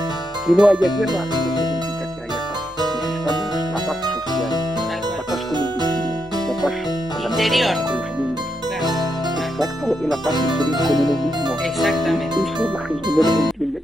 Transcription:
harpsichord
Already playing: E4 D5
0.10 D3
0.34 C5
0.59 D5
0.82 C3
1.07 E3 C5
1.31 C3 E4 C5
1.56 E3
1.82 E5
2.29 D3 D5
2.55 C5
2.77 D#3 D#4 B4
3.02 E3
3.27 D#3 F#5
3.52 E3
3.76 F#3 E5
4.02 D#5
4.27 C3 E4 G4
4.51 E3
4.76 A2 C5
5.03 B4
5.28 B2 A4
5.54 F#4
5.79 E3 E4 F#4
6.32 G3 E4
6.58 F#3
6.84 E3
7.10 D3
7.30 A2 E3 C4
7.34 E4 A4
7.49 B4
7.62 C5
7.75 E5
7.87 D5
8.37 C5
8.63 B4
8.80 C3 E3 C4
8.85 E4 A4
9.24 F4
9.36 G4
9.61 A4
10.11 G4
10.24 B4
10.29 C3 E3 C4
10.34 E4 C5
10.49 D5
10.60 E5
10.73 F5
10.77 C3 E3 C4
10.82 E4 G5
11.33 F5
11.46 D5
11.58 E5
11.76 E2 E3 C4
11.81 E4 D5
12.31 C5
12.55 D5
13.04 C5
13.21 A2 E3 C4
13.25 E4 C5

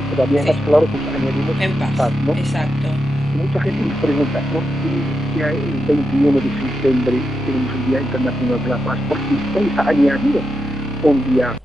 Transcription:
distorted electric guitar
Already playing: C#2 G#2 C#3
0.94 C#2 G#2 C#3
1.19 C#2 G#2 C#3
3.65 G#2 C#3
3.69 C#2
3.90 C#2 G#2 C#3
6.37 G#2 C#3
6.41 C#2
6.62 C#2 G#2
6.66 C#3
9.10 C#2 G#2 C#3
9.35 C#2 G#2 C#3

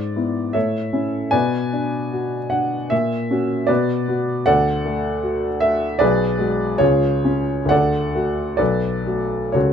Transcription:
upright piano
Already playing: G#2 D5
0.16 B3 E4
0.53 A2 A4 C#5 E5
0.93 C#4 E4
1.31 B2 B4 D5 G#5
1.73 D4
2.13 F#4
2.50 D4 F#5
2.90 A#2 E5
3.31 C#4 F#4
3.67 B2 F#4 B4 D5
4.08 B3 F#4
4.46 D2 A4 D5 F#5
4.86 A3
5.23 F#4
5.60 A3 E5
5.99 B1 G#4 B4 D5
6.39 G#3 F#4
6.78 C#2 F4 G#4 C#5
7.25 C#4 F4
7.66 D2 F#5
7.70 A4 D5
8.15 A3 F#4
8.57 B1 A4 B4 D5
9.06 A3 F#4
9.52 C#2 F#4 A4 C#5

